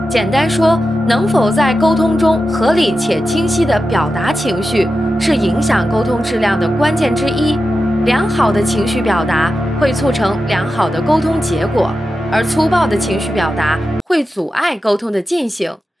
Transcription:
0.00 14.00 D2 medium
0.00 14.00 A2 medium
0.00 14.00 D4 medium
0.00 14.00 F4 medium
0.00 14.00 A4 medium
0.00 8.55 C5 medium
8.15 14.00 D5 medium

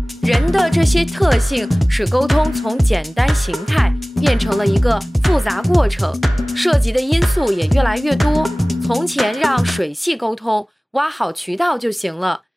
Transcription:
0.09 open hi-hat medium
0.09 shaker loud
0.23 high conga medium
0.23 low conga loud
0.23 shaker medium
0.34 kick loud
0.34 clap loud
0.34 closed hi-hat medium
0.34 shaker soft
0.48 closed hi-hat soft
0.48 high conga loud
0.48 low conga medium
0.58 cross-stick medium
0.58 open hi-hat medium
0.58 high conga medium
0.58 shaker loud
0.72 closed hi-hat soft
0.72 mid tom medium
0.72 low conga loud
0.72 shaker medium
0.83 kick loud
0.83 closed hi-hat medium
0.83 high conga loud
0.83 shaker soft
0.97 closed hi-hat soft
0.97 low conga medium
1.08 open hi-hat medium
1.08 shaker medium
1.22 kick medium
1.22 open hi-hat medium
1.22 shaker medium
1.32 kick loud
1.32 clap loud
1.32 closed hi-hat medium
1.32 shaker soft
1.57 open hi-hat medium
1.57 high conga medium
1.57 shaker medium
1.70 closed hi-hat soft
1.70 mid tom medium
1.70 low conga loud
1.70 shaker medium
1.81 kick loud
1.81 closed hi-hat medium
1.81 shaker soft
2.06 mid tom medium
2.06 open hi-hat medium
2.06 shaker medium
2.21 high conga medium
2.21 shaker medium
2.30 kick loud
2.30 clap loud
2.30 closed hi-hat medium
2.30 shaker soft
2.45 closed hi-hat soft
2.45 high conga loud
2.55 open hi-hat medium
2.55 high conga medium
2.55 shaker loud
2.70 closed hi-hat soft
2.70 shaker medium
2.79 kick loud
2.79 closed hi-hat medium
2.79 shaker soft
2.94 closed hi-hat soft
3.04 open hi-hat medium
3.04 shaker loud
3.18 kick medium
3.18 closed hi-hat soft
3.18 shaker medium
3.29 kick loud
3.29 clap loud
3.29 closed hi-hat medium
3.29 shaker soft
3.53 cross-stick medium
3.53 open hi-hat medium
3.53 shaker medium
3.68 closed hi-hat soft
3.68 mid tom medium
3.68 shaker medium
3.78 kick loud
3.78 closed hi-hat medium
3.78 high conga medium
3.78 shaker soft
4.02 open hi-hat medium
4.02 shaker medium
4.16 high conga medium
4.16 low conga loud
4.16 shaker medium
4.27 kick loud
4.27 clap loud
4.27 closed hi-hat medium
4.27 shaker soft
4.41 closed hi-hat soft
4.41 high conga loud
4.41 low conga medium
4.51 cross-stick medium
4.51 open hi-hat medium
4.51 high conga medium
4.51 shaker loud
4.66 closed hi-hat soft
4.66 mid tom medium
4.66 low conga loud
4.66 shaker medium
4.76 kick loud
4.76 closed hi-hat medium
4.76 high conga loud
4.76 shaker soft
4.90 closed hi-hat soft
4.90 low conga medium
5.01 open hi-hat medium
5.01 shaker medium
5.15 kick medium
5.15 closed hi-hat soft
5.15 shaker medium
5.25 kick loud
5.25 clap loud
5.25 closed hi-hat medium
5.25 shaker soft
5.50 open hi-hat medium
5.50 high conga medium
5.50 shaker medium
5.64 closed hi-hat soft
5.64 mid tom medium
5.64 low conga medium
5.64 shaker soft
5.74 kick loud
5.74 closed hi-hat medium
5.74 shaker soft
5.99 mid tom medium
5.99 open hi-hat medium
5.99 shaker medium
6.14 high conga medium
6.14 shaker medium
6.24 kick loud
6.24 clap loud
6.24 closed hi-hat medium
6.24 shaker soft
6.38 closed hi-hat soft
6.38 high conga loud
6.48 open hi-hat medium
6.48 high conga medium
6.48 shaker medium
6.63 closed hi-hat soft
6.63 shaker medium
6.73 kick loud
6.73 closed hi-hat medium
6.73 shaker soft
6.87 closed hi-hat soft
6.98 open hi-hat medium
6.98 shaker medium
7.12 kick medium
7.12 closed hi-hat soft
7.12 shaker medium
7.22 kick loud
7.22 clap loud
7.22 closed hi-hat medium
7.22 shaker soft
7.47 open hi-hat medium
7.47 shaker medium
7.62 closed hi-hat soft
7.62 mid tom medium
7.62 shaker soft
7.71 kick loud
7.71 closed hi-hat medium
7.71 high conga loud
7.71 shaker soft
7.96 open hi-hat medium
7.96 shaker medium
8.11 high conga medium
8.11 low conga loud
8.11 shaker medium
8.20 kick loud
8.20 clap loud
8.20 closed hi-hat medium
8.20 shaker soft
8.35 closed hi-hat soft
8.35 high conga loud
8.35 low conga medium
8.45 cross-stick medium
8.45 open hi-hat medium
8.45 high conga medium
8.45 shaker medium
8.59 closed hi-hat soft
8.59 mid tom medium
8.59 low conga loud
8.59 shaker medium
8.70 closed hi-hat medium
8.70 high conga medium
8.70 shaker soft
8.84 closed hi-hat soft
8.84 low conga medium
8.94 open hi-hat loud
8.94 shaker medium
9.09 open hi-hat medium
9.09 shaker medium
9.19 clap loud
9.19 closed hi-hat medium
9.19 shaker soft
9.34 closed hi-hat soft
9.44 cross-stick loud
9.44 open hi-hat medium
9.44 high conga medium
9.44 shaker medium
9.57 closed hi-hat soft
9.57 mid tom medium
9.57 low conga loud
9.57 shaker medium
9.68 clap medium
9.68 closed hi-hat medium
9.68 shaker soft

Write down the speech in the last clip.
人的这些特性，使沟通从简单形态。变成了一个复杂过程，涉及的因素也越来越多。从前让水系沟通，挖好渠道就行了。